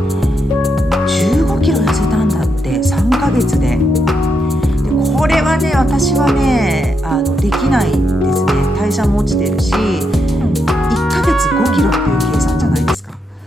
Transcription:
Already playing: fretless electric bass F#2, handpan A#4
0.10 shaker
0.23 fretless electric bass C#2, kick, shaker
0.38 shaker
0.51 handpan C#5
0.65 handpan C#5, shaker
0.78 kick, shaker
0.92 fretless electric bass F#2, handpan C#5, clap, shaker
1.06 handpan F#4
1.20 handpan G#4, shaker
1.33 fretless electric bass D#2, handpan C#4, kick, shaker
1.48 shaker
1.61 handpan D#4, udu
1.75 handpan A#4, shaker
1.88 handpan F#4, kick, clap, shaker
2.03 shaker
2.30 shaker
2.43 kick, shaker
2.58 shaker
2.71 handpan C#4
2.85 udu, shaker
2.98 kick, shaker
3.13 handpan D#4, clap, shaker
3.25 fretless electric bass A#1
3.40 handpan F#4, shaker
3.53 fretless electric bass D#2, handpan C#4, kick, shaker
3.68 shaker
3.80 handpan D#4, udu
3.95 handpan A#4, shaker
4.08 handpan F#4, kick, clap, shaker
4.23 shaker
4.35 udu
4.50 shaker
4.63 fretless electric bass C#2, kick, shaker
4.78 shaker
4.91 handpan C#4
5.05 shaker
5.18 kick, shaker
5.33 fretless electric bass D#2, handpan D#4, clap, shaker
5.60 handpan F#4, shaker
5.73 fretless electric bass C#2, handpan C#4, kick, shaker
5.88 shaker
6.01 handpan F4, udu
6.15 handpan C#5, shaker
6.28 handpan G#4, kick, clap, shaker
6.43 shaker
6.71 shaker
6.83 kick, shaker
6.98 shaker
7.11 handpan C#4
7.26 udu, shaker
7.38 kick, shaker
7.53 handpan F4, clap, shaker
7.66 fretless electric bass G#1
7.81 handpan G#4, shaker
7.93 fretless electric bass F#2, handpan C#4, kick, shaker
8.08 shaker
8.20 handpan F#4, udu
8.36 handpan A#4, shaker
8.48 handpan G#4, kick, clap, shaker
8.63 shaker
8.75 udu
8.91 shaker
9.03 fretless electric bass C#2, kick, shaker
9.19 shaker
9.31 fretless electric bass F#2, handpan C#4
9.46 shaker
9.59 kick, shaker
9.73 handpan F#4, clap, shaker
10.01 handpan G#4, shaker
10.14 fretless electric bass D#2, handpan C#4, kick, open hi-hat, shaker
10.28 open hi-hat, shaker
10.41 mid tom, udu
10.56 handpan A#4, open hi-hat, shaker
10.69 handpan F#4, muted trumpet G#4, kick, clap, open hi-hat, shaker
10.84 shaker
10.96 muted trumpet A#4, open hi-hat
11.10 open hi-hat, shaker
11.24 muted trumpet C#5, kick, open hi-hat, shaker
11.38 shaker
11.51 handpan C#4, muted trumpet B4
11.66 mid tom, open hi-hat, udu, shaker
11.79 handpan D#4, muted trumpet A#4, kick, open hi-hat, shaker
11.93 handpan D#4, clap, shaker
12.06 fretless electric bass A#1, muted trumpet F#4
12.20 handpan F#4, open hi-hat, shaker
12.34 fretless electric bass D#2, handpan C#4, kick, open hi-hat, shaker
12.48 open hi-hat, shaker
12.61 mid tom, udu
12.76 handpan A#4, open hi-hat, shaker
12.89 handpan F#4, kick, clap, open hi-hat, shaker

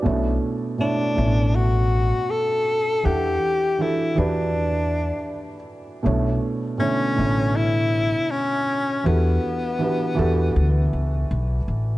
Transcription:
Already playing: felt piano F#4 D5
0.02 upright bass B1, felt piano B2 A3 C#4 E4 C#5
0.11 felt piano D4
0.78 felt piano B2 A3 D4 E4 C#5, tenor saxophone D4
1.15 upright bass A1, felt piano B2 A3 C#4 E4 C#5
1.24 felt piano D4
1.55 tenor saxophone F#4
2.30 tenor saxophone A4
3.03 upright bass E2, felt piano E3 D4 G4 A4 F#5, tenor saxophone G4
3.79 felt piano E3 D4 F#4 G4 A4, tenor saxophone E4
4.15 upright bass E2, felt piano E3 D4 F#4 G4 B4, tenor saxophone D4
6.03 upright bass B1, felt piano B2 A3 D4 E4 C#5
6.78 felt piano B2 D3 A3 E4 C#5, tenor saxophone C#4
7.16 upright bass A1, felt piano B2 D3 A3 E4 C#5
7.56 tenor saxophone E4
8.31 tenor saxophone C#4
9.04 upright bass E2, felt piano E3 D4 F#4 G4 A4, tenor saxophone B3
9.79 felt piano E3 D4 F#4 G4 B4
10.15 upright bass E2, felt piano E3 D4 F#4 G4 A4
10.56 upright bass D2
10.93 upright bass C#2
11.31 upright bass B1
11.68 upright bass A1

